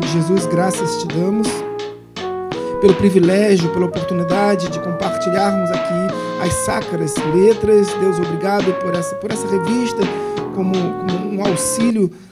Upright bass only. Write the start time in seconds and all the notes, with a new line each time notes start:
0.02 G#1
0.38 A#1
1.45 A#1
2.17 F#1
2.88 A1
3.60 G#1
4.31 F#1
4.67 E1
5.37 G#1
5.74 A1
6.10 A#1
7.16 C2
7.88 G#1
8.59 A1
9.31 G#1
10.02 F#1
10.38 E1
11.45 B1
11.81 A#1